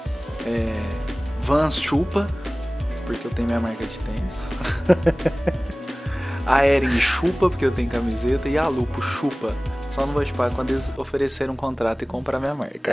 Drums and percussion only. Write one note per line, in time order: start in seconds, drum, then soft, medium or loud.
0.05 kick loud
0.05 closed hi-hat medium
0.05 crash medium
0.05 ride medium
0.15 snare soft
0.22 closed hi-hat loud
0.22 ride medium
0.22 ride bell medium
0.32 snare soft
0.40 snare loud
0.40 closed hi-hat medium
0.40 ride medium
0.57 kick loud
0.57 closed hi-hat loud
0.57 ride medium
0.57 ride bell medium
0.74 closed hi-hat medium
0.74 ride loud
0.83 snare soft
0.90 snare soft
0.90 closed hi-hat medium
0.90 ride medium
0.90 ride bell medium
1.00 snare soft
1.09 snare loud
1.09 closed hi-hat medium
1.09 ride medium
1.26 snare soft
1.26 closed hi-hat medium
1.26 ride medium
1.26 ride bell medium
1.43 kick loud
1.43 closed hi-hat medium
1.43 ride medium
1.60 closed hi-hat loud
1.60 ride medium
1.60 ride bell medium
1.70 ride soft
1.77 snare loud
1.77 closed hi-hat medium
1.77 ride medium
1.94 kick loud
1.94 closed hi-hat loud
1.94 ride medium
1.94 ride bell medium
2.11 snare medium
2.11 closed hi-hat medium
2.11 ride medium
2.29 kick loud
2.29 closed hi-hat medium
2.29 ride medium
2.29 ride bell medium
2.46 snare loud
2.46 closed hi-hat medium
2.46 ride medium
2.56 snare medium
2.63 closed hi-hat medium
2.63 ride medium
2.63 ride bell medium
2.80 kick loud
2.80 closed hi-hat medium
2.80 ride medium
2.89 snare soft
2.97 closed hi-hat medium
2.97 ride medium
2.97 ride bell medium
3.06 snare soft
3.14 snare loud
3.14 closed hi-hat medium
3.14 ride loud
3.31 kick loud
3.31 closed hi-hat medium
3.31 ride medium
3.31 ride bell medium
3.49 closed hi-hat medium
3.49 ride medium
3.58 snare soft
3.66 snare soft
3.66 closed hi-hat medium
3.66 ride medium
3.66 ride bell medium
3.75 snare soft
3.83 snare loud
3.83 closed hi-hat medium
3.83 ride medium
4.00 snare soft
4.00 closed hi-hat medium
4.00 ride medium
4.00 ride bell medium
4.17 kick loud
4.17 closed hi-hat medium
4.17 ride medium
4.34 closed hi-hat medium
4.34 ride medium
4.34 ride bell medium
4.43 ride soft
4.51 snare loud
4.51 closed hi-hat medium
4.51 ride medium
4.69 kick loud
4.69 closed hi-hat medium
4.69 ride medium
4.69 ride bell medium
4.85 snare soft
4.85 closed hi-hat medium
4.85 ride medium
5.03 kick loud
5.03 closed hi-hat medium
5.03 ride medium
5.03 ride bell medium
5.19 snare loud
5.19 closed hi-hat medium
5.19 ride loud
5.28 snare medium
5.37 closed hi-hat medium
5.37 ride medium
5.37 ride bell medium
5.54 kick loud
5.54 closed hi-hat medium
5.54 ride medium
5.63 snare soft
5.71 closed hi-hat medium
5.71 ride medium
5.71 ride bell medium
5.80 snare soft
5.89 snare loud
5.89 closed hi-hat medium
5.89 ride medium
6.06 kick loud
6.06 closed hi-hat medium
6.06 ride medium
6.06 ride bell medium
6.23 closed hi-hat medium
6.23 ride medium
6.32 snare soft
6.40 snare soft
6.40 closed hi-hat medium
6.40 ride medium
6.40 ride bell medium
6.49 snare soft
6.57 snare loud
6.57 closed hi-hat medium
6.57 ride medium
6.74 snare soft
6.74 closed hi-hat medium
6.74 ride medium
6.74 ride bell medium
6.91 kick loud
6.91 closed hi-hat medium
6.91 ride medium
7.09 closed hi-hat medium
7.09 ride medium
7.09 ride bell medium
7.17 ride soft
7.26 snare loud
7.26 closed hi-hat medium
7.26 ride medium
7.43 kick loud
7.43 closed hi-hat medium
7.43 ride medium
7.43 ride bell medium
7.60 snare soft
7.60 closed hi-hat medium
7.60 ride medium
7.77 kick loud
7.77 closed hi-hat medium
7.77 ride medium
7.77 ride bell medium
7.94 snare loud
7.94 closed hi-hat medium
7.94 ride medium
8.03 snare medium
8.11 closed hi-hat medium
8.11 ride medium
8.11 ride bell medium
8.29 kick loud
8.29 closed hi-hat medium
8.29 ride medium
8.38 snare soft
8.45 closed hi-hat loud
8.45 ride medium
8.45 ride bell medium
8.55 snare soft
8.63 snare loud
8.63 closed hi-hat medium
8.63 ride medium
8.80 kick loud
8.80 closed hi-hat loud
8.80 ride medium
8.80 ride bell medium
8.97 closed hi-hat medium
8.97 ride medium
9.06 snare soft
9.14 snare soft
9.14 closed hi-hat medium
9.14 ride medium
9.14 ride bell medium
9.23 snare soft
9.31 snare loud
9.31 closed hi-hat medium
9.31 ride loud
9.49 snare soft
9.49 closed hi-hat medium
9.49 ride medium
9.49 ride bell medium
9.66 kick loud
9.66 closed hi-hat medium
9.66 ride loud
9.82 closed hi-hat loud
9.82 ride medium
9.82 ride bell medium
9.91 ride soft
10.00 snare loud
10.00 closed hi-hat medium
10.00 ride medium
10.17 kick loud
10.17 closed hi-hat loud
10.17 ride medium
10.17 ride bell medium
10.34 snare loud
10.34 snare medium
10.34 closed hi-hat medium
10.34 ride medium
10.43 snare loud
10.43 ride medium
10.51 kick loud
10.51 snare loud
10.51 closed hi-hat loud
10.51 ride medium
10.51 ride bell medium
10.69 snare loud
10.69 closed hi-hat medium
10.69 ride medium
10.78 kick medium
10.78 snare medium
10.78 ride medium
10.86 closed hi-hat medium
10.86 ride medium
10.86 ride bell medium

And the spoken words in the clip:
É, Vans Chupa, porque eu tenho minha marca de tênis. a Ering Chupa, porque eu tenho camiseta. E a Lupo Chupa. Só não vou chupar quando eles oferecerem um contrato e comprar minha marca.